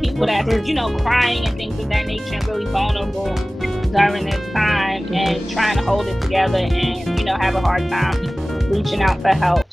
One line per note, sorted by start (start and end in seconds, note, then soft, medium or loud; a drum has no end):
0.00 0.72 C#3 medium
0.00 0.72 G#3 medium
0.00 0.72 D#4 medium
0.00 0.72 F4 medium
0.00 0.72 C#5 medium
0.00 riser medium
0.04 kick loud
0.04 closed hi-hat medium
0.15 0.25 C#2 medium
0.15 0.38 D#4 medium
0.15 closed hi-hat medium
0.27 open hi-hat loud
0.39 0.49 C#2 medium
0.39 closed hi-hat medium
0.51 0.73 G#4 medium
0.51 kick loud
0.51 clap loud
0.51 closed hi-hat medium
0.63 closed hi-hat medium
0.75 0.85 C#2 medium
0.75 1.32 C#3 medium
0.75 1.32 G#3 medium
0.75 1.32 D#4 medium
0.75 1.32 F4 medium
0.75 1.32 C#5 medium
0.75 open hi-hat medium
0.87 0.96 C#2 medium
0.87 1.09 G#4 medium
0.87 closed hi-hat medium
0.99 kick loud
0.99 closed hi-hat medium
1.11 1.20 C#2 medium
1.11 closed hi-hat medium
1.22 1.45 F4 medium
1.22 clap medium
1.22 open hi-hat loud
1.35 1.44 C#2 medium
1.35 1.91 C#3 medium
1.35 1.91 G#3 medium
1.35 1.91 D#4 medium
1.35 1.91 F4 medium
1.35 1.91 C#5 medium
1.35 closed hi-hat medium
1.46 kick loud
1.46 clap loud
1.46 closed hi-hat medium
1.58 closed hi-hat medium
1.70 1.80 G#1 medium
1.70 open hi-hat loud
1.82 1.92 C#2 medium
1.82 closed hi-hat medium
1.94 2.63 G#2 medium
1.94 2.63 G#3 medium
1.94 2.63 C4 medium
1.94 2.63 D#4 medium
1.94 2.09 C5 loud
1.94 2.63 C5 medium
1.94 kick loud
1.94 closed hi-hat medium
2.06 2.16 G#1 medium
2.06 closed hi-hat medium
2.17 2.40 C5 medium
2.17 open hi-hat loud
2.30 2.39 G#1 medium
2.30 closed hi-hat medium
2.41 kick loud
2.41 clap loud
2.41 closed hi-hat medium
2.54 2.76 A#4 loud
2.54 closed hi-hat soft
2.65 2.75 G#1 medium
2.65 3.22 G#2 medium
2.65 3.22 G#3 medium
2.65 3.22 C4 medium
2.65 3.22 D#4 medium
2.65 3.22 C5 medium
2.65 open hi-hat medium
2.78 2.87 G#1 medium
2.78 closed hi-hat medium
2.89 3.11 G#4 loud
2.89 kick loud
2.89 closed hi-hat medium
3.01 3.11 G#1 medium
3.01 closed hi-hat medium
3.13 open hi-hat loud
3.25 3.35 G#1 medium
3.25 3.82 G#2 medium
3.25 3.82 G#3 medium
3.25 3.82 C4 medium
3.25 3.82 D#4 medium
3.25 3.47 F#4 medium
3.25 3.82 C5 medium
3.25 closed hi-hat medium
3.37 kick loud
3.37 clap loud
3.37 closed hi-hat medium
3.48 closed hi-hat medium
3.61 3.70 F#1 medium
3.61 3.83 F#4 loud
3.61 open hi-hat loud
3.72 3.82 G#1 medium
3.72 closed hi-hat medium
3.84 4.53 F#3 medium
3.84 4.53 D#4 medium
3.84 4.53 F4 medium
3.84 4.53 A#4 medium
3.84 kick loud
3.84 closed hi-hat medium
3.96 4.06 D#2 medium
3.96 4.18 F#4 medium
3.96 closed hi-hat medium
4.09 open hi-hat loud
4.20 4.30 D#2 medium
4.20 closed hi-hat medium
4.32 4.54 C5 medium
4.32 kick loud
4.32 clap loud
4.32 closed hi-hat medium
4.44 closed hi-hat medium
4.56 4.66 D#2 medium
4.56 5.13 F#3 medium
4.56 5.13 D#4 medium
4.56 5.13 F4 medium
4.56 5.13 A#4 medium
4.56 open hi-hat medium
4.68 4.78 D#2 medium
4.68 4.80 C5 medium
4.68 closed hi-hat medium
4.80 reverse cymbal medium
5.16 5.72 F#3 medium
5.16 5.72 D#4 medium
5.16 5.72 F4 medium
5.16 5.72 A#4 medium
5.27 clap loud
5.64 clap medium
5.75 6.44 A#2 medium
5.75 6.44 A#3 medium
5.75 6.44 C#4 medium
5.75 6.44 F4 medium
5.75 5.90 A#4 loud
5.75 6.44 C5 medium
5.75 kick loud
5.75 closed hi-hat medium
5.75 crash loud
5.75 sub drop medium
5.87 5.97 A#1 medium
5.87 closed hi-hat medium
5.98 6.21 A#4 loud
5.98 open hi-hat loud
6.11 6.20 A#1 medium
6.11 closed hi-hat medium
6.23 kick loud
6.23 clap loud
6.23 closed hi-hat medium
6.35 6.57 G#4 loud
6.35 closed hi-hat medium
6.47 6.56 A#1 medium
6.47 7.03 A#2 medium
6.47 7.03 A#3 medium
6.47 7.03 C#4 medium
6.47 7.03 F4 medium
6.47 7.03 C5 medium
6.47 open hi-hat loud
6.58 6.68 A#1 medium
6.58 closed hi-hat medium
6.70 6.93 F4 loud
6.70 kick loud
6.70 closed hi-hat medium
6.83 6.92 A#1 medium
6.83 closed hi-hat medium
6.83 high tom medium
6.95 open hi-hat loud
7.06 7.16 F2 medium
7.06 7.63 A#2 medium
7.06 7.63 A#3 medium
7.06 7.63 C#4 medium
7.06 7.28 F4 medium
7.06 7.63 F4 medium
7.06 7.63 C5 medium
7.06 closed hi-hat medium
7.17 kick loud
7.17 clap loud
7.17 closed hi-hat medium
7.29 closed hi-hat medium
7.42 7.51 A#1 medium
7.42 7.64 F4 loud
7.42 open hi-hat loud
7.54 7.63 A#1 medium
7.54 closed hi-hat medium
7.65 8.34 D#3 medium
7.65 8.34 A#3 medium
7.65 8.34 D#4 medium
7.65 8.34 F#4 medium
7.65 8.34 C#5 medium
7.65 kick loud
7.65 closed hi-hat medium
7.78 7.87 D#2 medium
7.78 8.00 F4 loud
7.78 closed hi-hat medium
7.89 open hi-hat loud
8.01 8.11 D#2 medium
8.01 closed hi-hat medium
8.01 high tom medium
8.13 8.35 A#4 medium
8.13 kick loud
8.13 clap loud
8.13 closed hi-hat medium
8.26 closed hi-hat medium
8.26 high tom medium
8.37 8.47 D#2 medium
8.37 8.94 D#3 medium
8.37 8.94 A#3 medium
8.37 8.94 D#4 medium
8.37 8.94 F#4 medium
8.37 8.94 C#5 medium
8.37 open hi-hat medium
8.49 8.59 D#2 medium
8.49 8.71 A#4 loud
8.49 closed hi-hat medium
8.60 kick loud
8.60 closed hi-hat medium
8.73 8.82 D#2 medium
8.73 closed hi-hat medium
8.85 9.07 G#4 medium
8.85 open hi-hat loud
8.85 high tom medium
8.96 9.06 A#1 medium
8.96 9.53 D#3 medium
8.96 9.53 A#3 medium
8.96 9.53 D#4 medium
8.96 9.53 F#4 medium
8.96 9.53 C#5 medium
8.96 closed hi-hat medium
9.08 kick loud
9.08 clap loud
9.08 closed hi-hat medium
9.20 closed hi-hat medium
9.32 9.42 D#2 loud
9.32 open hi-hat loud
9.32 high tom medium
9.44 9.54 D#2 medium
9.44 closed hi-hat medium
9.56 9.62 A#2 medium
9.56 9.62 A#3 medium
9.56 9.62 C#4 medium
9.56 9.62 F4 medium
9.56 9.62 C5 medium
9.56 9.62 C5 loud
9.56 kick loud
9.56 closed hi-hat medium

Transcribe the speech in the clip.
people that, you know, crying and things of that nature and really vulnerable during this time mm-hmm. and trying to hold it together and, you know, have a hard time reaching out for help.